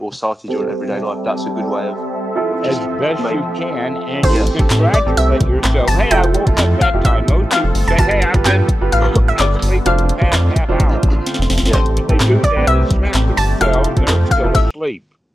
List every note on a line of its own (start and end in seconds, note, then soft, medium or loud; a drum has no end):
0.48 2.34 G3 medium
0.48 2.32 C4 medium
0.48 4.20 C4 medium
0.48 2.32 G4 medium
0.48 4.20 A4 medium
0.48 2.33 A4 medium
0.48 4.20 E5 medium
2.35 4.21 F3 medium
2.35 4.19 E4 medium
2.35 4.20 F4 medium
2.35 4.20 A4 medium
4.23 4.49 A1 loud
4.23 6.09 E3 medium
4.23 7.95 A3 medium
4.23 4.48 C4 medium
4.23 7.95 C4 medium
4.23 4.48 G4 medium
4.23 6.09 G4 medium
4.23 4.48 A4 medium
4.23 4.96 C5 loud
4.23 kick loud
4.23 closed hi-hat medium
4.23 crash medium
4.36 closed hi-hat soft
4.47 closed hi-hat medium
4.59 4.67 A1 medium
4.59 4.92 C4 medium
4.59 4.92 G4 medium
4.59 4.92 A4 medium
4.59 kick loud
4.59 closed hi-hat medium
4.70 4.87 A2 loud
4.70 snare loud
4.70 clap loud
4.70 closed hi-hat medium
4.93 5.18 D5 medium
4.93 kick medium
4.93 closed hi-hat medium
5.06 5.14 A1 medium
5.06 5.72 C4 medium
5.06 5.72 G4 medium
5.06 5.72 A4 medium
5.17 5.34 C2 medium
5.17 5.90 E5 loud
5.17 closed hi-hat medium
5.41 5.58 C2 loud
5.41 kick loud
5.41 closed hi-hat medium
5.64 5.81 A1 medium
5.64 snare medium
5.64 clap loud
5.64 closed hi-hat medium
5.87 6.04 G1 medium
5.87 6.09 A5 loud
5.87 open hi-hat medium
6.11 6.37 F1 loud
6.11 7.97 F3 medium
6.11 6.36 E4 medium
6.11 6.36 F4 medium
6.11 9.82 A4 medium
6.11 6.36 A4 medium
6.11 6.83 G5 loud
6.11 closed hi-hat medium
6.24 closed hi-hat soft
6.34 closed hi-hat medium
6.47 6.55 G1 loud
6.47 6.79 E4 medium
6.47 6.80 F4 medium
6.47 6.80 A4 medium
6.47 kick loud
6.47 closed hi-hat medium
6.58 6.75 F2 loud
6.58 snare loud
6.58 clap loud
6.58 closed hi-hat medium
6.81 7.05 F5 loud
6.81 kick medium
6.81 closed hi-hat medium
6.94 7.02 F1 medium
6.94 7.60 E4 medium
6.94 7.60 F4 medium
6.94 7.60 G4 medium
7.05 7.22 A1 medium
7.05 7.48 E5 loud
7.05 kick medium
7.05 closed hi-hat medium
7.28 7.45 A1 loud
7.28 kick loud
7.28 closed hi-hat medium
7.51 7.89 F5 loud
7.51 snare medium
7.51 clap loud
7.51 closed hi-hat medium
7.64 7.72 F1 medium
7.75 7.84 G1 medium
7.75 open hi-hat medium
7.87 7.95 F1 medium
7.87 7.93 A5 medium
7.98 8.24 G1 loud
7.98 11.70 D3 medium
7.98 9.84 G3 medium
7.98 9.84 B3 medium
7.98 8.23 F4 medium
7.98 8.23 G4 medium
7.98 8.24 B4 medium
7.98 8.47 A5 loud
7.98 kick loud
7.98 closed hi-hat medium
8.11 closed hi-hat soft
8.22 closed hi-hat medium
8.34 8.42 G1 medium
8.34 8.67 F4 medium
8.34 8.67 G4 medium
8.34 8.67 B4 medium
8.34 kick loud
8.34 closed hi-hat medium
8.45 8.62 G2 loud
8.45 8.94 G5 loud
8.45 snare medium
8.45 clap loud
8.45 closed hi-hat medium
8.69 kick medium
8.69 closed hi-hat medium
8.81 8.89 G1 medium
8.81 9.47 F4 medium
8.81 9.47 G4 medium
8.81 9.47 B4 medium
8.92 9.09 A1 medium
8.92 9.26 F5 loud
8.92 closed hi-hat medium
9.16 9.33 A1 loud
9.16 kick loud
9.16 closed hi-hat medium
9.28 9.40 E5 medium
9.39 9.56 G1 medium
9.39 9.83 D5 medium
9.39 snare medium
9.39 clap loud
9.39 closed hi-hat medium
9.62 9.80 G1 medium
9.62 open hi-hat medium
9.86 10.12 F1 loud
9.86 14.71 A3 medium
9.86 11.72 C4 medium
9.86 10.11 D4 medium
9.86 10.11 F4 medium
9.86 11.72 F4 medium
9.86 10.11 C5 medium
9.86 10.52 F5 medium
9.86 closed hi-hat medium
9.98 closed hi-hat soft
10.09 closed hi-hat medium
10.21 10.30 G1 medium
10.21 10.54 D4 medium
10.21 10.54 F4 medium
10.21 10.55 C5 medium
10.21 kick loud
10.33 10.50 F2 loud
10.33 snare loud
10.33 clap loud
10.33 closed hi-hat medium
10.56 kick medium
10.56 closed hi-hat medium
10.68 10.77 F1 medium
10.68 11.35 D4 medium
10.68 11.35 F4 medium
10.68 11.35 C5 medium
10.80 10.97 A1 loud
10.80 kick medium
10.80 closed hi-hat medium
11.03 11.20 A1 medium
11.03 kick loud
11.03 closed hi-hat medium
11.26 snare medium
11.26 closed hi-hat medium
11.34 snare medium
11.39 11.47 F1 medium
11.39 snare medium
11.50 11.59 F1 medium
11.50 snare medium
11.50 open hi-hat medium
11.58 snare loud
11.62 11.70 G1 medium
11.62 snare medium
11.73 11.99 A1 loud
11.73 14.71 C3 medium
11.73 13.59 G3 medium
11.73 11.98 C4 medium
11.73 11.98 G4 medium
11.73 14.71 G4 medium
11.73 11.98 A4 medium
11.73 12.46 C5 loud
11.73 kick loud
11.73 closed hi-hat medium
11.86 closed hi-hat soft
11.97 closed hi-hat medium
12.09 12.17 A1 medium
12.09 12.42 C4 medium
12.09 12.42 G4 medium
12.09 12.42 A4 medium
12.09 kick loud
12.09 closed hi-hat medium
12.20 12.37 A2 loud
12.20 snare loud
12.20 clap loud
12.20 closed hi-hat medium
12.44 12.54 D5 medium
12.44 kick medium
12.44 closed hi-hat medium
12.56 12.64 A1 medium
12.56 13.22 C4 medium
12.56 13.22 G4 medium
12.56 13.22 B4 medium
12.67 12.84 C2 medium
12.67 13.40 E5 loud
12.67 closed hi-hat medium
12.91 13.08 C2 medium
12.91 kick loud
12.91 closed hi-hat medium
13.14 13.31 A1 medium
13.14 snare medium
13.14 clap loud
13.14 closed hi-hat medium
13.37 13.55 G1 medium
13.37 13.48 A5 loud
13.37 open hi-hat medium
13.61 13.87 F1 loud
13.61 14.71 F3 medium
13.61 13.86 E4 medium
13.61 13.86 F4 medium
13.61 13.86 A4 medium
13.61 14.27 F5 loud
13.61 closed hi-hat medium
13.73 closed hi-hat soft
13.84 closed hi-hat medium
13.96 14.05 G1 loud
13.96 14.29 C4 medium
13.96 14.29 F4 medium
13.96 14.29 A4 medium
13.96 kick loud
13.96 closed hi-hat medium
14.08 14.25 F2 loud
14.08 snare loud
14.08 clap loud
14.08 closed hi-hat medium
14.31 14.55 F5 medium
14.31 kick medium
14.31 closed hi-hat medium
14.43 14.52 F1 medium
14.43 14.71 E4 medium
14.43 14.71 F4 medium
14.43 14.71 A4 medium
14.55 14.71 A1 medium
14.55 14.71 E5 loud
14.55 kick medium
14.55 closed hi-hat medium